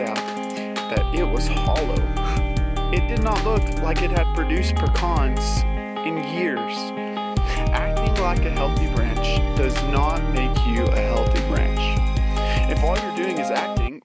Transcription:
Already playing: G#3 C4 G#4
0.07 closed hi-hat
0.17 G#4, clap, closed hi-hat
0.27 clap
0.36 C4, closed hi-hat
0.43 closed hi-hat
0.50 closed hi-hat
0.57 G#3, closed hi-hat
0.77 G#4, clap, closed hi-hat
0.97 D#1 G4, kick, closed hi-hat
1.17 D4, closed hi-hat
1.37 D#3, closed hi-hat
1.47 closed hi-hat
1.57 G4, closed hi-hat
1.67 D#1, kick
1.76 D4, clap, closed hi-hat
1.96 D#1 D#3, kick, closed hi-hat
2.17 G4, closed hi-hat
2.27 A#1
2.37 D#1 D4, kick, closed hi-hat
2.57 D#1 D#3, kick, closed hi-hat
2.77 G4, closed hi-hat
2.97 D#1 D4, kick, closed hi-hat
3.17 D#1 D#3, kick, closed hi-hat
3.22 closed hi-hat
3.27 closed hi-hat
3.32 closed hi-hat
3.37 G4, clap, closed hi-hat
3.56 D#1 D4, kick, closed hi-hat
3.62 closed hi-hat
3.67 closed hi-hat
3.72 closed hi-hat
3.77 D#3, closed hi-hat
3.97 G4, clap, closed hi-hat
4.16 G#1 G#4, kick, closed hi-hat
4.36 C4, closed hi-hat
4.57 D#2 G#3, closed hi-hat
4.67 closed hi-hat
4.76 G#4, closed hi-hat
4.87 G#1, kick
4.96 C4, clap, closed hi-hat
5.16 G#1 G#3, kick, closed hi-hat
5.37 G#4, closed hi-hat
5.57 G#1 C4, kick, closed hi-hat
5.77 G#3
5.96 G#4
6.17 C4
6.36 G#3
6.57 G#4
6.76 C4
6.97 G#3
7.17 G#4
7.37 D#1 G4 A#4 G5 D6, kick, closed hi-hat
7.57 D#4 D#5, closed hi-hat
7.67 D#1, kick
7.77 D#3, closed hi-hat
7.97 G4, closed hi-hat
8.07 D#1, kick
8.16 A#3, clap, closed hi-hat
8.36 D#1 D#3, kick, closed hi-hat
8.56 G4, closed hi-hat
8.67 A#1
8.76 D#1 D4, kick, closed hi-hat, open hi-hat
8.87 closed hi-hat
8.97 D#1 D#3, kick, closed hi-hat
9.16 G4 D5, closed hi-hat
9.36 D#1 D4, kick, closed hi-hat
9.57 D#1 D#3, kick, closed hi-hat
9.63 closed hi-hat
9.70 closed hi-hat
9.76 G4, clap, closed hi-hat
9.96 D#1 D4, kick, closed hi-hat
10.03 closed hi-hat
10.10 closed hi-hat
10.16 D#3, closed hi-hat
10.37 G4, closed hi-hat
10.56 G#1 G#4 C5 G#5 D#6, kick, closed hi-hat
10.76 D#2 C4 C5, closed hi-hat
10.87 G#1, kick
10.96 G#3, closed hi-hat
11.16 G#4, closed hi-hat
11.27 G#1, kick
11.36 C4, clap, closed hi-hat
11.56 G#1 G#3, kick, closed hi-hat
11.77 G#4, closed hi-hat
11.97 G#1 C4, kick, closed hi-hat, open hi-hat
12.07 closed hi-hat
12.17 G#1 G#3, kick, closed hi-hat
12.36 G#4 D#5, closed hi-hat
12.57 G#1 C4, kick, closed hi-hat
12.63 closed hi-hat
12.70 closed hi-hat
12.76 G#1 G#3, kick, closed hi-hat, open hi-hat
12.87 closed hi-hat
12.96 G#4, clap, closed hi-hat
13.17 C4, closed hi-hat
13.23 closed hi-hat
13.30 closed hi-hat
13.37 G#3 F5, closed hi-hat
13.57 G#4 D#5, clap, closed hi-hat
13.77 D#1 G4 A#4 G5 D6, kick, closed hi-hat

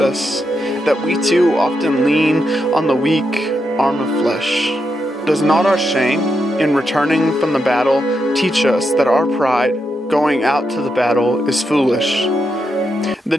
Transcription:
0.05 A3 C#4 G#4 B4
3.34 D4 F4 B4
4.98 G#3 D4 E4 F#4 C#5
6.63 A3 C#4 G#4 B4
9.92 A3 D4 F4 B4
11.56 G#3 E4 F#4 C#5

